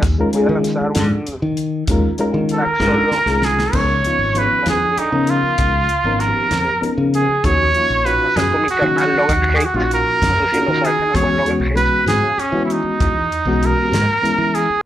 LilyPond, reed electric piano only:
\new Staff \with { instrumentName = "Reed electric piano" } { \time 6/8 \key ees \minor \tempo 4. = 65 r16 <aes des' ees' f' bes'>16 <aes des' ees' f' aes'>4~ <aes des' ees' f' aes'>16 r4 r16 | <aes des' ees' f' bes'>16 r16 <aes des' ees' f' bes'>8. r16 <aes des' ees' f' bes'>8 r16 <aes des' ees' f' aes'>8. | <f ces' des' ees' bes'>16 r16 <f ces' des' ees' f'>16 r16 <f ces' des' ees' f'>8. r8 <f ces' des' ees' bes'>8.~ | <f ces' des' ees' bes'>16 r8 <f ces' des' ees' bes'>8. r8 <f ces' des' ees' bes'>8. r16 |
<f bes des' ees' ges'>16 r16 <f bes des' ees' f'>16 r16 <bes, des' ees' f' ges'>8. r8 <ges bes des' ees' ges'>8.~ | <ges bes des' ees' ges'>16 r8 <bes des' ees' f' ges'>8. r8 <bes des' ees' f' ges'>8. r16 | <e gis b cis' fis'>16 r16 <e gis b cis' fis'>16 r16 <e gis b cis' fis'>8. r8 <e gis b cis' fis'>8.~ | <e gis b cis' fis'>16 r8 <e gis b cis' fis'>8. r8 <e gis b cis' e'>8. r16 | }